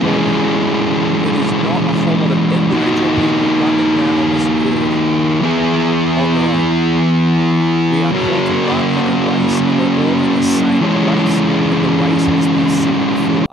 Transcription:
distorted electric guitar
0.04 E3 G#3 C#4 G#4
2.73 D#3 A#3 D#4 F#4
5.41 E3 B3 E4 G#4
8.12 F#3 A#3 C#4 F#4
10.81 E3 G#3 C#4 G#4

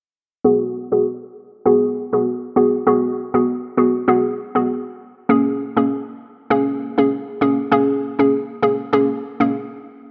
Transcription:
synth pluck
0.44 B3 F#4 G#4
0.92 B3 F#4 G#4
1.65 B3 F#4 G#4
2.13 B3 F#4 G#4
2.56 B3 F#4 G#4
2.87 B3 F#4 G#4
3.34 B3 F#4 G#4
3.77 B3 F#4 G#4
4.08 B3 F#4 G#4
4.55 B3 F#4 G#4
5.29 A#3 C#4 G#4
5.77 A#3 C#4 G#4
6.50 A#3 C#4 G#4
6.98 A#3 C#4 G#4
7.41 A#3 C#4 G#4
7.72 A#3 C#4 G#4
8.19 A#3 C#4 G#4
8.62 A#3 C#4 G#4
8.93 A#3 C#4 G#4
9.40 A#3 C#4 G#4

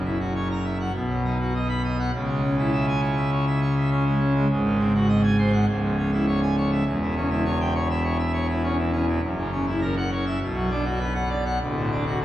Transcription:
pipe organ
Already playing: F#1 F#2
0.05 E4
0.20 F#4
0.35 C#5
0.51 A#5
0.64 E5
0.80 F#5
0.94 B1 B2
1.09 F#3
1.25 D#4
1.40 F#4
1.55 D#5
1.69 B5
1.84 D#5
1.99 F#5
2.13 C#2 C#3
2.28 G#3
2.42 C#4
2.58 E4
2.72 E5
2.87 G#5
3.02 C#5
3.17 E5
3.32 C#5
3.47 E5
3.62 C#5
3.76 E5
3.91 C#4
4.06 G#3
4.20 C#4
4.35 G#3
4.50 G#1 G#2
4.65 D#3
4.79 C4
4.95 F#4
5.08 D#5
5.23 G#5
5.38 C5
5.53 F#5
5.68 C#1 C#2
5.83 G#2
5.98 C#4
6.12 E4
6.27 C#5
6.42 G#5
6.57 C#5
6.72 E5
6.86 E1 E2
7.02 E3
7.17 C#4
7.30 E4
7.45 C#5
7.60 G5
7.75 C#5
7.90 E5
8.04 C#5
8.19 E5
8.33 C#5
8.49 E4
8.63 C#4
8.77 E3
8.92 C#4
9.08 E3
9.22 F#1 F#2
9.37 C#3
9.52 C#4
9.67 E4
9.81 A#4
9.97 F#5
10.11 C#5
10.27 E5
10.41 B1 B2
10.56 F#3
10.71 D4
10.85 F#4
10.99 B4
11.14 F#5
11.30 D5
11.45 F#5
11.60 D1 D2
11.76 A2
11.91 D4
12.06 F#4
12.21 A4

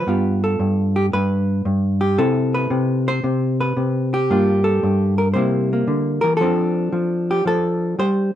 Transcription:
hollow-body jazz guitar
Already playing: B4
0.07 G2 B3 F4 G4
0.44 A4
0.59 G2
0.96 G4
1.13 G2 B4
1.65 G2
2.01 G4
2.18 C3 C4 E4 A4
2.54 B4
2.70 C3
3.08 C5
3.24 C3
3.61 B4
3.77 C3
4.14 G4
4.30 G2 A#3 D4 F4
4.64 A4
4.83 G2
5.18 A#4
5.34 C3 G3 A#3 C5
5.38 E4
5.73 A#3
5.88 D3
6.21 E3 A#4
6.37 F3 A4
6.41 C4 D4
6.92 F3
7.31 G4
7.46 F3 A4
7.99 G3 C5

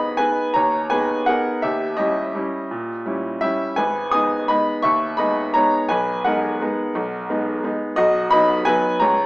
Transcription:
upright piano
Already playing: G#1 B3 D#4 G#4 D#5 B5
0.17 B3 D#4 G#4 B4 G#5
0.54 D#2 C#5 A#5
0.90 B3 D#4 G#4 B4 G#5
1.26 B3 D#4 G#4 A#4 F#5
1.62 D#2 G4 E5
1.97 G3 C#4 E4 G4 D#5
2.35 G3 C#4 E4
2.71 A#2
3.06 G3 C#4 E4
3.41 G3 C#4 E4 G4 E5
3.76 G#1 B4 G#5
4.11 G#3 B3 D#4 G#5 D#6
4.48 G#3 B3 D#4 D#5 B5
4.82 D#2 E5 C#6
5.17 G#3 B3 D#4 D#5 B5
5.54 G#3 B3 D#4 C#5 A#5
5.89 B1 B4 G#5
6.25 G#3 B3 D#4 A#4 F#5
6.61 G#3 B3 D#4
6.95 B1
7.30 G#3 B3 D#4
7.64 G#3 B3 D#4
7.96 B1 F#4 D#5
8.31 F#3 B3 D#4 D#5 B5
8.65 F#3 B3 D#4 B4 G#5
9.00 C#2 C#5 A#5

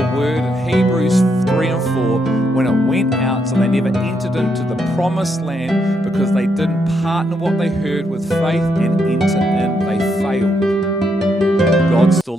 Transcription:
nylon-string guitar
Already playing: B2 D#5
0.36 B3
0.72 F#3 F#4 B4
1.10 F#3
1.47 C3 A4
1.86 C4
2.25 A3 E4
2.68 A3
3.12 B2 E5
3.54 G3 E4
3.94 B2 D#5
4.37 A3 F#4
4.78 E3 D#5
5.23 E4
5.68 G3 G4 E5
6.14 G3
6.59 E3
7.03 E4
7.45 G3 G4
7.88 G3
8.30 E3 B4
8.52 E4
8.76 G3
8.99 G4
9.21 G3 F#5
9.41 E4
9.60 G3
9.80 G4
10.00 G3 E5
10.20 E4
10.41 G3
10.62 G4
10.83 G3
11.01 E4
11.21 G3 D5
11.41 G4
11.59 E3 C5
11.67 D5
11.72 C5
11.79 C4
11.98 F#3
12.17 F#4

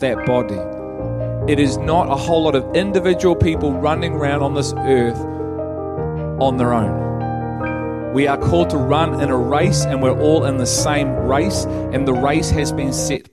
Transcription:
grand piano
Already playing: C2 G2 D#4 G4 C5 D5 D#5 G5
0.15 D#4 D5 D#6 G6
0.20 C7 D7
0.36 C5
0.58 D#5
0.79 G4
0.98 A#1 C5
1.20 D#5
1.41 F2 G#4
1.64 D#4 C5
1.85 F2 D5
2.07 C5
2.27 G#5
2.49 C5
2.69 D#4 D5
2.91 C5
3.13 D#5
3.34 G#4
3.54 F2 A4
3.74 D#5
3.95 C3 G4
4.15 D#4 A4
4.35 C3 A#4
4.55 A4
4.77 G5
4.98 A4
5.19 D#4 A#4
5.39 A4
5.58 D#5
5.77 G4
5.97 D#2 A#4
6.18 D5
6.38 A#2 G4
6.60 D#4 A#4
6.81 A#2 C5
7.00 A#4
7.21 G5
7.41 A#4
7.60 D#4 C5 D#6 G6
7.66 D7
7.82 A#4
8.01 D5
8.21 G4
8.41 F2 A4
8.60 D#5
8.79 C3 G4
9.00 D#4 A4
9.20 C3 B4
9.40 A4
9.61 D2 C5
9.81 E5
10.00 A2 F#4
10.19 C5
10.37 A2 D5
10.58 C5
10.77 B1 C#5
10.98 D#5
11.18 F#2 A4
11.37 D#4 C#5
11.55 F#2 D#5
11.75 C#5
11.94 G#1 C5
12.15 F#5
12.36 D#2 A#4
12.55 D#4 C5
12.77 D#2 D5
12.98 C5

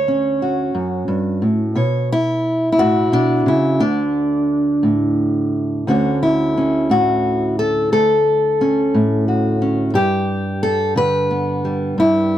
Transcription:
steel-string acoustic guitar
Already playing: D2 C#5
0.08 C#4
0.42 F#4
0.75 F#2
1.08 G2
1.42 A2
1.75 B2 C#5
2.12 E4
2.72 E4
2.78 A2 F#4
3.12 B2 D4
3.46 C#3 E4
3.80 D2 D3 D4
4.83 A2
5.87 D2 D3 C#4 F#4 C#5
6.23 E4
6.57 C#4
6.90 A2 F#4
7.59 A4
7.92 D2 A4
8.61 C#4
8.94 A2
9.28 F#4
9.62 C#4
9.94 G2 G4
10.63 A4
10.96 D3 B4
11.31 B3
11.65 G3
11.98 G2 E4

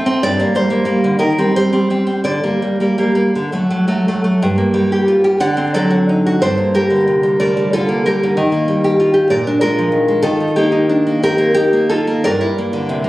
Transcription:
nylon-string guitar
Already playing: A3 A4
0.06 C4
0.23 G2 D5
0.40 G3 A#3
0.55 G3 C5
0.70 G3 A#3
0.85 G3 A#3
1.04 D3
1.19 D#3 A#4
1.38 G3 C4
1.56 G3 C5
1.73 G3 C4
1.90 G3 C4
2.07 C4
2.24 D3 D5
2.43 G3 A#3
2.62 G3
2.80 G3 A#3
2.98 G3 A#3
3.15 A#3
3.35 D3
3.52 F#3 A3
3.70 F#3
3.88 F#3 A3
4.08 F#3 A3
4.24 A3
4.42 G2
4.58 A#3
4.74 G3
4.92 G4
5.08 F4
5.24 G4
5.40 D3 D5 F#5
5.57 C4
5.74 F#3 A4 D5
5.91 F#4
6.09 D#4
6.26 F#4
6.42 G2 A4 C5
6.58 A#3
6.74 G3 G4 A#4
6.90 D3
7.08 C3
7.23 G3
7.40 A3 A#4 D5
7.57 G3
7.73 D3 F4 A4
7.89 A#3
8.06 G3 G4 A#4
8.23 D3
8.37 D#3
8.52 A#3
8.68 G3
8.84 G4
9.00 F4
9.14 G4
9.30 A#2 A#4 D5
9.47 D4
9.61 G#3 F4 A#4
9.79 F3
9.92 D#3
10.08 G#3
10.22 D#3 F4 A4
10.40 D#4
10.56 A#3 D#4 G4
10.72 D#4
10.89 D4
11.07 A#3
11.23 C4 G4 A#4
11.38 A#3
11.54 D#4 G4
11.73 A#3
11.89 D#4 F4 A4
12.07 A#3
12.24 G2 A#4 D5
12.41 E4
12.58 A#3
12.73 D3
12.89 C3
13.04 A#3

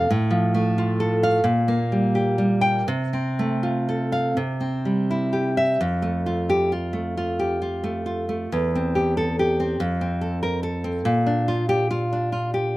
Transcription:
nylon-string guitar
Already playing: A4 F5
0.10 A2
0.31 F3
0.55 A3
0.78 F4
1.00 A4
1.23 F5
1.44 A#2
1.68 A#3
1.92 G3
2.15 G4
2.38 G3
2.61 G5
2.88 C3
3.13 C4
3.39 A3
3.63 F4
3.89 A4
4.12 F5
4.37 C3
4.60 C4
4.85 G3
5.11 E4
5.33 G4
5.57 E5
5.81 F2
6.02 A3
6.26 F4
6.50 G4
6.72 F4
6.93 A3
7.17 F4
7.39 G4
7.62 F4
7.84 A3
8.06 F4
8.29 A3
8.52 E2
8.75 C4
8.95 G4
9.17 A4
9.39 G4
9.60 C4
9.80 F2
10.01 C4
10.21 A4
10.43 A#4
10.63 A4
10.84 C4
11.05 A#2
11.27 D4
11.48 F4
11.69 G4
11.91 F4
12.13 D4
12.32 F4
12.54 G4

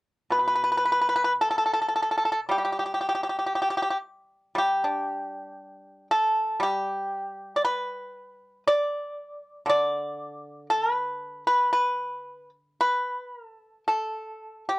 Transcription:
pipa
0.30 B2 B4
0.39 B4
0.48 B4
0.55 B4
0.64 B4
0.72 B4
0.77 B4
0.85 B4
0.92 B4
1.02 B4
1.09 B4
1.16 B4
1.24 B4
1.41 A4
1.51 A4
1.58 A4
1.66 A4
1.74 A4
1.82 A4
1.89 A4
1.96 A4
2.03 A4
2.11 A4
2.18 A4
2.25 A4
2.32 A4
2.49 G3 G4
2.58 G4
2.65 G4
2.72 G4
2.79 G4
2.86 G4
2.94 G4
3.01 G4
3.09 G4
3.15 G4
3.23 G4
3.29 G4
3.39 G4
3.46 G4
3.55 G4
3.62 G4
3.70 G4
3.77 G4
3.82 G4
3.90 G4
4.55 G3 G4
4.84 D4
6.11 A4
6.60 G3 G4
7.56 D5
7.65 B4
8.68 D5
9.66 D3 D5
10.70 A4
10.92 B4
11.47 B4
11.73 B4
12.81 B4
13.34 A#4
13.47 A4
13.88 A4
14.69 G4

